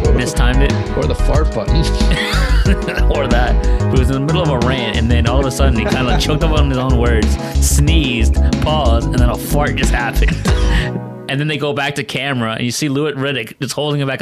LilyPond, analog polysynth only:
\new Staff \with { instrumentName = "Analog polysynth" } { \time 4/4 \key gis \minor \tempo 4 = 92 <gis dis' fis' gis' b'>8. <gis dis' fis' gis' b'>4 <gis dis' fis' gis' dis''>8. <gis dis' fis' gis' b'>8. <gis dis' fis' gis' b'>16 r8 | <gis dis' fis' gis' b'>8. <gis dis' fis' gis' b'>4 <gis dis' fis' gis' dis''>8. <gis dis' fis' gis' b'>8. <gis dis' fis' gis' b'>16 r8 | <cis b cis' e' gis'>8. <cis b cis' e' gis'>4 <cis b cis' e' b'>8. <cis b cis' e' gis'>8. <cis b cis' e' gis'>16 r8 | <cis b cis' e' gis'>8. <cis b cis' e' gis'>4 <cis b cis' e' b'>8. <cis b cis' e' gis'>8. <cis b cis' e' gis'>16 r8 |
<dis' fis' gis' b'>8 r2. r8 | }